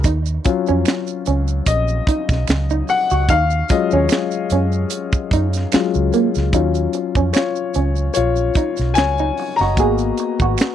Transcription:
0.04 fingered electric bass D#2, clean electric guitar D#4, kick, closed hi-hat, maracas
0.26 maracas
0.45 upright piano F#3 C#4 F4, muted clean electric guitar stroke, kick, closed hi-hat, maracas
0.67 fingered electric bass F2, clean electric guitar C#4, maracas
0.85 finger snap, snare, closed hi-hat, maracas
0.88 finger snap
1.07 maracas
1.26 fingered electric bass C#2, clean electric guitar C#4, closed hi-hat, maracas
1.48 maracas
1.66 fingered electric bass A#1, upright piano D#5, kick, closed hi-hat, maracas
1.88 maracas
2.07 clean electric guitar D#4, kick, closed hi-hat
2.29 fingered electric bass B1, kick, snare, maracas
2.48 fingered electric bass C#2, finger snap, snare, closed hi-hat, maracas
2.50 finger snap
2.70 clean electric guitar D#4, maracas
2.88 upright piano F#5, muted clean electric guitar stroke, open hi-hat, maracas
3.10 fingered electric bass C#2, clean electric guitar F#4, maracas
3.29 fingered electric bass D#2, clean electric guitar D#4, upright piano F5, kick, closed hi-hat, maracas
3.50 maracas
3.69 upright piano F#3 G#3 C#4 F4 D#5, muted clean electric guitar stroke, kick, closed hi-hat, maracas
3.91 fingered electric bass D#2, clean electric guitar C#4, upright piano C#5, maracas
4.09 finger snap, snare, closed hi-hat, maracas
4.13 finger snap
4.31 maracas
4.50 fingered electric bass F#2, clean electric guitar C#4, closed hi-hat, maracas
4.72 maracas
4.90 closed hi-hat, maracas
5.13 muted fingered electric bass stroke, kick, maracas
5.31 fingered electric bass F#2, clean electric guitar D#4, kick, closed hi-hat
5.53 snare, closed hi-hat, maracas
5.72 upright piano F#3 G#3 C#4 F4, finger snap, muted fingered electric bass stroke, snare, closed hi-hat, maracas
5.75 finger snap
5.94 fingered electric bass C#2, maracas
6.13 clean electric guitar A#3, closed hi-hat, maracas
6.35 fingered electric bass C#2, snare, maracas
6.53 fingered electric bass D#2, upright piano F#3 C#4 F4, clean electric guitar D#4, kick, closed hi-hat, maracas
6.74 closed hi-hat, maracas
6.93 muted clean electric guitar stroke, closed hi-hat, maracas
7.15 fingered electric bass F2, clean electric guitar C#4, kick, maracas
7.33 upright piano F4 C#5, finger snap, snare, closed hi-hat, maracas
7.37 finger snap
7.56 maracas
7.74 fingered electric bass C#2, clean electric guitar C#4, closed hi-hat, maracas
7.96 maracas
8.14 fingered electric bass A#1, upright piano F4 C#5, closed hi-hat, maracas
8.36 maracas
8.54 clean electric guitar D#4, kick, closed hi-hat, maracas
8.77 fingered electric bass B1, snare, closed hi-hat, maracas
8.94 fingered electric bass C#2, upright piano C#5 G#5, finger snap, snare, closed hi-hat, maracas
8.98 finger snap
9.18 clean electric guitar D#4, maracas
9.37 muted clean electric guitar stroke, open hi-hat
9.56 upright piano D#5 A#5, maracas
9.61 fingered electric bass F#1, clean electric guitar F#4, snare
9.77 fingered electric bass G#1, upright piano A#3 B3 F#4, clean electric guitar G#4, kick, closed hi-hat, maracas
9.98 closed hi-hat, maracas
10.18 muted clean electric guitar stroke, closed hi-hat, maracas
10.40 fingered electric bass G#1, clean electric guitar F#4, kick, maracas
10.58 finger snap, snare, closed hi-hat, maracas
10.62 finger snap

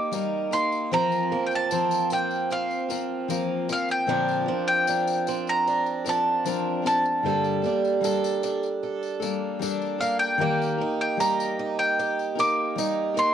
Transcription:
Already playing: steel-string acoustic guitar D#3 A#3 D#4 G4 A#4, mandolin D6
0.12 steel-string acoustic guitar G3 A#3 D#4 A#4, tambourine
0.51 steel-string acoustic guitar A#3 D#4 A#4, mandolin C6, tambourine
0.72 tambourine
0.91 steel-string acoustic guitar F3 C4 F4 A#4, mandolin A#5
1.12 tambourine
1.31 steel-string acoustic guitar A#3 C4 F4 A#4
1.46 mandolin G5
1.51 tambourine
1.55 mandolin A5
1.71 steel-string acoustic guitar F3 C4 F4 A#4, tambourine
1.91 tambourine
2.10 steel-string acoustic guitar A#3, mandolin G5, tambourine
2.31 tambourine
2.50 steel-string acoustic guitar C4, mandolin F5, tambourine
2.71 tambourine
2.89 steel-string acoustic guitar F3 C4 F4 A#4, tambourine
3.28 steel-string acoustic guitar F3 A#3 C4 F4 A#4, tambourine
3.68 steel-string acoustic guitar F3 C4 F4 A#4, tambourine
3.72 mandolin F5
3.88 mandolin G5, tambourine
4.07 steel-string acoustic guitar A#2 D3 F3 C4 D4 A#4
4.28 tambourine
4.46 steel-string acoustic guitar F3 C4 D4 A#4
4.67 mandolin G5, tambourine
4.87 steel-string acoustic guitar F3 C4 D4 A#4, tambourine
5.07 tambourine
5.27 steel-string acoustic guitar C4, tambourine
5.47 mandolin A#5, tambourine
5.67 steel-string acoustic guitar D4, tambourine
5.86 tambourine
6.05 steel-string acoustic guitar F3 C4 D4 A#4, tambourine
6.09 mandolin A5
6.44 steel-string acoustic guitar F3 C4 D4 A#4, tambourine
6.82 steel-string acoustic guitar F3 C4 D4 A#4, tambourine
6.87 mandolin A5
7.05 tambourine
7.23 steel-string acoustic guitar G2 D3 G3 A#3 D4 A4, tambourine
7.44 tambourine
7.62 steel-string acoustic guitar G3 A#3 D4 A4, tambourine
7.84 tambourine
8.01 steel-string acoustic guitar G3 A#3 D4 A4, tambourine
8.24 tambourine
8.43 steel-string acoustic guitar D4, tambourine
8.63 tambourine
8.83 steel-string acoustic guitar A4, tambourine
9.03 tambourine
9.20 steel-string acoustic guitar G3 A#3 D4 A4, tambourine
9.59 steel-string acoustic guitar G3 A#3 D4 A4, tambourine
9.82 tambourine
9.98 steel-string acoustic guitar G3 A#3 D4 A4, mandolin F5, tambourine
10.19 mandolin G5, tambourine
10.38 steel-string acoustic guitar D#3 G3 A#3 D#4 A#4
10.42 steel-string acoustic guitar G4
10.62 tambourine
10.78 steel-string acoustic guitar A#3 D#4 A#4
11.01 mandolin G5
11.17 steel-string acoustic guitar G3 A#3 D#4 G4 A#4, mandolin A#5, tambourine
11.40 tambourine
11.59 steel-string acoustic guitar D#4
11.79 mandolin G5, tambourine
11.99 steel-string acoustic guitar G4, tambourine
12.19 tambourine
12.35 steel-string acoustic guitar A#3 D#4 A#4, tambourine
12.40 mandolin D6
12.75 steel-string acoustic guitar G3 A#3 D#4 A#4, tambourine
13.14 steel-string acoustic guitar A#3 D#4 A#4, tambourine
13.19 mandolin C6

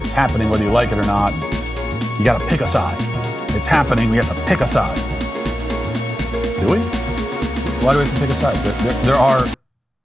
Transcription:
Already playing: fm bass G#1, ambient pad C#4 G#4 D#5, string section C#5 C#6, riser
0.04 snare, closed hi-hat, tambourine
0.19 closed hi-hat
0.29 fm bass D#2, ambient pad D#4, open hi-hat, tambourine, high conga
0.43 grand piano D#3 D#4 F#4 A#4 C#5, closed hi-hat, tambourine
0.53 snare, closed hi-hat, tambourine
0.67 fm bass A#1, grand piano D#3 D#4 F#4 A#4 F5, high conga
0.74 ambient pad A#4, open hi-hat
0.78 tambourine
0.92 closed hi-hat, tambourine
1.02 fm bass A#1, grand piano D#4 F#4 A#4 C#5, snare, closed hi-hat, tambourine
1.17 closed hi-hat, high conga
1.27 open hi-hat, tambourine
1.42 grand piano A#3 F4 G#4 A#4 C#5, closed hi-hat, tambourine
1.51 fm bass A#1, snare, closed hi-hat, tambourine, high conga
1.63 ambient pad A#5, open hi-hat
1.71 ambient pad F5
1.76 grand piano A#3 F4 G#4 A#4 C#5, open hi-hat, tambourine
1.84 ambient pad C#6
1.91 fm bass A#2, closed hi-hat, tambourine, high conga
2.01 snare, closed hi-hat, tambourine
2.15 closed hi-hat
2.25 fm bass A#1, open hi-hat, tambourine, high conga
2.40 grand piano A#3 F4 G#4 A#4 C#5, closed hi-hat, tambourine
2.50 ambient pad A#3, snare, closed hi-hat, tambourine
2.65 fm bass F2, grand piano A#3 F4 F#4 A#4 F5, high conga
2.75 open hi-hat, tambourine
2.89 closed hi-hat, tambourine
2.96 fm bass A#2, ambient pad C#5 G#5, snare, closed hi-hat
3.00 tambourine
3.14 grand piano A#3 F4 F#4 A#4 D#5, closed hi-hat, high conga
3.24 grand piano C#3 F4 F#4 A#4 D#5, open hi-hat, tambourine
3.38 closed hi-hat, tambourine
3.48 fm bass C#2, ambient pad C#4, snare, closed hi-hat, tambourine, high conga, shaker
3.63 shaker
3.73 grand piano C#3 F4 G#4 B4 C#5, snare, open hi-hat, tambourine, shaker
3.83 ambient pad G#4 D#5
3.87 fm bass G#1, closed hi-hat, tambourine, high conga, shaker
3.98 snare, closed hi-hat, tambourine, shaker
4.12 closed hi-hat, shaker
4.22 fm bass D#2, ambient pad D#4, snare, open hi-hat, tambourine, high conga, shaker
4.37 grand piano D#3 D#4 F#4 A#4 C#5, ambient pad A#4, closed hi-hat, tambourine, shaker
4.44 ambient pad F#4, snare, closed hi-hat, tambourine, shaker
4.61 fm bass A#1, grand piano D#3 D#4 F#4 A#4 F5, high conga, shaker
4.71 snare, open hi-hat, tambourine, shaker
4.85 vibraphone C#5, closed hi-hat, tambourine, shaker
4.96 fm bass A#1, grand piano D#4 F#4 A#4 C#5, snare, closed hi-hat, tambourine, shaker
5.10 closed hi-hat, high conga, shaker
5.21 snare, open hi-hat, tambourine, shaker
5.29 ambient pad F5
5.35 grand piano A#3 F4 G#4 A#4 C#5, closed hi-hat, tambourine, shaker
5.45 fm bass A#1, ambient pad A#5, snare, closed hi-hat, tambourine, high conga, shaker
5.60 open hi-hat, shaker
5.70 grand piano A#3 F4 G#4 A#4 C#5, snare, open hi-hat, tambourine, shaker
5.77 ambient pad C#6
5.84 fm bass A#2, closed hi-hat, tambourine, high conga, shaker
5.95 snare, closed hi-hat, tambourine, shaker
6.09 closed hi-hat, shaker
6.19 fm bass A#1, snare, open hi-hat, tambourine, high conga, shaker
6.33 grand piano A#3 F4 G#4 A#4 C#5, vibraphone A#4, closed hi-hat, tambourine, shaker
6.43 ambient pad A#3, vibraphone A#4, snare, closed hi-hat, tambourine, shaker
6.57 fm bass F2, grand piano A#3 F4 F#4 A#4 F5, high conga, shaker
6.68 snare, open hi-hat, tambourine, shaker
6.82 closed hi-hat, tambourine, shaker
6.89 fm bass A#1, grand piano A#3 F4 F#4 A#4 C#5, ambient pad C#5 G#5, snare, closed hi-hat, tambourine
6.93 shaker
7.07 closed hi-hat, high conga, shaker
7.17 vibraphone G#4, snare, open hi-hat, tambourine, shaker
7.32 grand piano C#3 F4 F#4 A#4 C#5, closed hi-hat, tambourine, shaker
7.42 fm bass C#2, ambient pad C#4, snare, closed hi-hat, tambourine, high conga, shaker
7.56 snare, shaker
7.66 grand piano C#3 F4 G#4 B4 C#5, snare, open hi-hat, tambourine, shaker
7.72 ambient pad G#4
7.77 ambient pad D#5
7.81 fm bass G#1, snare, closed hi-hat, tambourine, high conga, shaker
7.91 snare, closed hi-hat, tambourine, shaker
8.06 snare, closed hi-hat, shaker
8.15 fm bass D#2, ambient pad D#4, snare, open hi-hat, tambourine, high conga, shaker
8.30 grand piano D#3 D#4 F#4 A#4 C#5, snare, closed hi-hat, tambourine, shaker
8.40 snare, closed hi-hat, shaker
8.55 fm bass A#1, grand piano D#3 D#4 F#4 A#4 F5, snare, high conga, shaker
8.61 ambient pad A#4, snare, open hi-hat, tambourine
8.65 shaker
8.79 snare, closed hi-hat, tambourine, shaker
8.89 fm bass A#1, grand piano D#4 F#4 A#4 C#5, snare, closed hi-hat, tambourine, shaker
9.04 snare, closed hi-hat, high conga, shaker
9.14 snare, open hi-hat, tambourine, shaker
9.28 grand piano A#3 F4 G#4 A#4 C#5, snare, closed hi-hat, tambourine, shaker
9.39 fm bass A#1, snare, closed hi-hat, tambourine, noise sweep, high conga, shaker
9.46 snare

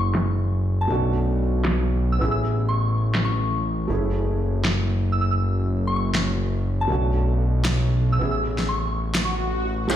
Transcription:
Already playing: analog synth bass F#1, felt piano A3 C#4 E4 G#4
0.15 finger snap, snare
0.81 synth bell A5
0.88 analog synth bass B1, felt piano A3 C#4 D4
0.92 felt piano F#4
1.65 finger snap, snare
2.12 synth bell E6
2.19 analog synth bass A1, felt piano B3 C#4 E4, synth bell E6
2.23 felt piano G#4
2.31 synth bell E6
2.69 synth bell C#6
3.15 finger snap, snare
3.25 synth bell C#6
3.88 analog synth bass F#1, felt piano A3 C#4 E4 G#4
4.65 finger snap, snare
5.12 synth bell E6
5.21 synth bell E6
5.31 synth bell E6
5.87 synth bell C#6
5.96 synth bell C#6
6.15 finger snap, snare
6.81 synth bell A5
6.88 analog synth bass B1, felt piano A3 C#4 D4 F#4
7.65 finger snap, snare
8.12 synth bell E6
8.19 analog synth bass A1, felt piano B3 C#4 E4 G#4, synth bell E6
8.31 synth bell E6
8.59 snare
8.69 synth bell C#6
9.15 finger snap, snare, swell
9.25 synth bell C#6
9.88 analog synth bass F#1, felt piano A3 C#4 E4, supersaw synth A3 E4 G#4 C#5 F#5, clap, closed hi-hat

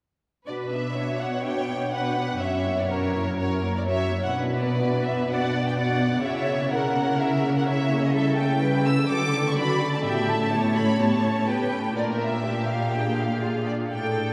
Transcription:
0.47 cello section B2, viola section D4 F#4, violin section B4 D5
0.72 viola section B3 D4, violin section E5
0.97 viola section D4 F#4, violin section C#5
1.20 viola section B3 D4, violin section F#5
1.44 viola section D4 F#4, violin section G5
1.69 viola section B3 D4
1.92 viola section D4 F#4, violin section B4 F#5
2.18 viola section B3 D4
2.40 cello section F#2, viola section C#4 F#4, violin section C#5 E5
2.66 viola section A#3 E4
2.78 violin section D5
2.89 viola section C#4 F#4, violin section A#4 C#5
3.14 viola section A#3 E4
3.38 viola section C#4 F#4, violin section A#4 C#5
3.63 viola section A#3 E4
3.76 violin section D5
3.86 viola section C#4 F#4, violin section C#5 E5
4.10 viola section A#3 E4
4.24 violin section F#5
4.34 cello section B2, viola section D4 F#4, violin section B4
4.57 viola section B3 D4, violin section D5
4.82 viola section D4 F#4
5.05 viola section B3 D4, violin section E5
5.29 viola section D4 F#4, violin section D5 F#5
5.53 viola section B3 D4
5.67 violin section G5
5.76 viola section D4 F#4, violin section D5 F#5
6.00 viola section B3 D4
6.23 cello section C#3, viola section C#4 E4, violin section C#5 E5
6.48 viola section A#3 C#4
6.71 viola section C#4 E4, violin section A#4 F#5
6.95 viola section A#3 C#4
7.19 viola section C#4 E4, violin section E5
7.43 viola section A#3 C#4
7.57 violin section F#5
7.67 viola section C#4 E4, violin section C#5 E5
7.90 viola section A#3 C#4
8.04 violin section D#5
8.14 viola section G3 E4, violin section A4 E5
8.37 viola section A3 C#4, violin section G5
8.61 viola section G3 E4, violin section B4
8.85 viola section A3 C#4, violin section E6
9.09 cello section D3, viola section F#3 F#4, violin section A4 D6
9.32 viola section A3 A4
9.47 violin section C#6
9.56 viola section F#3 F#4, violin section D5 B5
9.80 viola section A3 A4
9.94 violin section A5
10.04 cello section A2, viola section B3 G4, violin section E5 G5
10.27 viola section C#4 A4, violin section A5
10.52 viola section B3 G4, violin section C#5
10.76 viola section C#4 A4, violin section B5
11.00 viola section B3 G4, violin section A5
11.24 viola section C#4 A4
11.47 viola section B3 G4, violin section B4 G5
11.71 viola section C#4 A4
11.95 cello section A#2, viola section D4 F4, violin section A#4 D5
12.19 violin section E5
12.44 viola section F4, violin section G4
12.69 violin section F5
12.92 viola section D4 G#4, violin section G5
13.17 violin section F5
13.42 violin section F4
13.66 violin section D5
13.92 cello section A2, viola section D4 A4, violin section A4 G5

